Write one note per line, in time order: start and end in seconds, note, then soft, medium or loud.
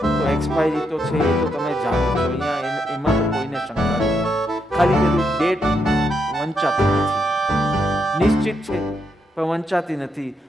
0.02 0.21 D2 medium
0.02 0.22 D2 medium
0.02 0.22 D3 medium
0.02 0.22 G3 soft
0.02 0.22 B3 soft
0.02 0.22 G4 medium
0.02 0.24 C5 medium
0.02 0.27 E5 medium
0.25 0.45 D2 medium
0.25 0.45 D3 medium
0.25 0.45 F#3 soft
0.25 0.45 A3 soft
0.25 0.45 F#4 medium
0.25 0.37 A4 medium
0.25 0.36 D5 medium
0.49 0.66 E4 medium
0.49 0.67 G4 medium
0.68 0.73 B4 medium
0.74 0.84 F#4 medium
0.74 0.84 A4 medium
0.96 1.19 D2 medium
0.96 1.08 A4 medium
0.96 1.08 C5 medium
1.03 1.09 C#2 medium
1.09 1.14 D2 medium
1.14 1.20 D#2 medium
1.19 1.40 E2 medium
1.19 1.40 E3 medium
1.19 1.40 G3 medium
1.19 1.40 B3 medium
1.19 1.39 E4 medium
1.19 1.40 F#4 medium
1.19 1.40 G4 medium
1.19 1.43 G4 medium
1.19 1.43 B4 medium
1.45 1.48 A4 medium
1.45 1.48 C5 medium
1.51 1.56 B4 medium
1.58 1.68 A4 medium
1.58 1.68 C5 medium
1.68 1.90 G4 medium
1.68 1.90 B4 medium
1.90 2.10 B1 medium
1.90 2.11 B1 medium
1.90 2.10 B2 medium
1.90 2.10 E3 soft
1.90 2.11 G3 soft
1.90 2.10 B3 soft
1.90 2.11 E4 medium
1.90 2.11 F#4 soft
1.90 2.11 F#4 medium
1.90 2.11 G4 medium
1.90 2.13 B4 medium
1.90 2.13 D5 medium
2.14 2.34 E2 medium
2.14 2.34 E3 medium
2.14 2.34 G3 soft
2.14 2.34 B3 soft
2.14 2.34 E4 medium
2.14 2.34 F#4 medium
2.14 2.34 G4 medium
2.14 2.26 B4 medium
2.14 2.26 E5 loud
2.41 2.61 D5 medium
2.41 2.61 F#5 medium
2.63 2.83 E5 medium
2.63 2.84 G5 medium
2.86 2.96 E5 medium
2.86 2.96 G5 medium
3.06 3.26 A1 loud
3.06 3.26 A1 medium
3.06 3.26 A2 medium
3.06 3.26 C#3 medium
3.06 3.26 E3 medium
3.06 3.26 A3 medium
3.06 3.26 C#4 medium
3.06 3.26 E4 medium
3.06 3.26 A4 medium
3.06 3.18 C#5 medium
3.06 3.18 E5 loud
3.32 3.42 F#5 medium
3.32 3.42 A5 loud
3.54 3.64 E5 medium
3.54 3.65 G5 medium
3.75 3.96 E1 medium
3.75 3.96 E2 medium
3.75 3.96 C#3 soft
3.75 3.96 E3 soft
3.75 3.96 A3 soft
3.75 3.95 C#4 medium
3.75 3.95 E4 soft
3.75 3.96 E4 medium
3.75 3.96 A4 medium
3.75 3.98 D5 medium
3.75 3.99 F#5 loud
3.99 4.19 A1 medium
3.99 4.19 A2 medium
3.99 4.19 C#3 soft
3.99 4.19 E3 medium
3.99 4.19 A3 soft
3.99 4.19 C#4 medium
3.99 4.19 E4 soft
3.99 4.19 E4 medium
3.99 4.19 A4 medium
3.99 4.21 C#5 medium
3.99 4.24 E5 loud
4.24 4.45 A4 medium
4.24 4.45 C#5 loud
4.48 4.58 E4 medium
4.48 4.58 A4 medium
4.69 4.91 C2 medium
4.69 4.92 G4 medium
4.69 4.92 B4 medium
4.75 4.81 B1 medium
4.80 4.86 C2 medium
4.86 4.92 C#2 medium
4.91 5.11 D2 medium
4.91 5.12 D2 medium
4.91 5.12 D3 medium
4.91 5.12 F#3 medium
4.91 5.12 A3 medium
4.91 5.11 D4 medium
4.91 5.11 F#4 medium
4.91 5.12 F#4 medium
4.91 5.11 A4 loud
4.91 5.15 A4 medium
4.91 5.17 D5 loud
5.17 5.38 C5 medium
5.17 5.40 E5 loud
5.39 5.50 D5 medium
5.39 5.50 F#5 loud
5.61 5.81 A1 medium
5.61 5.81 A2 medium
5.61 5.81 D3 medium
5.61 5.81 F#3 soft
5.61 5.81 A3 soft
5.61 5.81 D4 medium
5.61 5.81 F#4 medium
5.61 5.81 A4 medium
5.61 5.74 D5 medium
5.61 5.74 F#5 loud
5.85 6.04 D2 medium
5.85 6.04 D3 medium
5.85 6.04 F#3 soft
5.85 6.05 A3 soft
5.85 6.04 D4 medium
5.85 6.04 F#4 medium
5.85 6.05 F#4 medium
5.85 6.04 A4 medium
5.85 6.07 F#5 medium
5.85 6.07 A5 loud
6.10 6.31 G5 medium
6.10 6.31 B5 loud
6.33 6.43 F#5 medium
6.33 6.44 A5 medium
6.56 8.17 D5 medium
6.56 8.18 G5 loud
6.78 6.98 G1 medium
6.78 6.99 G2 medium
6.78 6.98 D3 medium
6.78 6.98 G3 medium
6.78 6.98 B3 medium
6.78 6.98 D4 medium
6.78 6.98 G4 medium
6.78 6.99 G4 medium
6.78 6.98 B4 medium
7.49 7.69 D2 medium
7.49 7.69 D3 medium
7.49 7.69 G3 soft
7.49 7.69 B3 soft
7.49 7.69 D4 medium
7.49 7.69 G4 soft
7.49 7.69 G4 medium
7.49 7.69 B4 medium
7.72 7.93 G1 medium
7.72 7.93 G2 medium
7.72 7.93 D3 soft
7.72 7.93 G3 soft
7.72 7.93 B3 soft
7.72 7.92 D4 medium
7.72 7.92 G4 soft
7.72 7.93 G4 medium
7.72 7.93 B4 medium
8.21 8.41 D2 medium
8.21 8.42 D2 loud
8.21 8.41 D3 medium
8.21 8.41 A3 medium
8.21 8.41 C4 medium
8.21 8.41 D4 medium
8.21 8.41 F#4 medium
8.21 8.41 C5 medium
8.68 8.89 G1 medium
8.68 8.88 G2 medium
8.68 8.88 B3 soft
8.68 8.88 D4 soft
8.68 8.88 D4 medium
8.68 8.88 G4 medium
8.68 8.88 G4 soft
8.68 8.89 B4 medium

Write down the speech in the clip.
તો એક્સપાયરી તો છે, એ તો તમે જાણો છો. અહીંયા એમાં તો કોઈને શંકા નથી. ખાલી પેલું ડેટ વંચાતી નથી. નિશ્ચિત છે, પણ વંચાતી નથી.